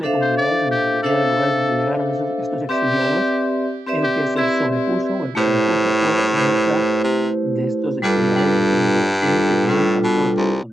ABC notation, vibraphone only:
X:1
M:4/4
L:1/16
Q:"Swing 16ths" 1/4=90
K:Am
V:1 name="Vibraphone"
[DAcef]6 [DAcef]8- [DAcef] z | [CGBde]2 [CGBde]4 z [CGBde]3 [CGBde]4- [CGBde] z | [A,EGBc]6 [A,EGBc]8- [A,EGBc] z | [G,DFAB]2 [G,DFAB]4 z [G,DFAB]3 [G,DFAB]4- [G,DFAB] z |]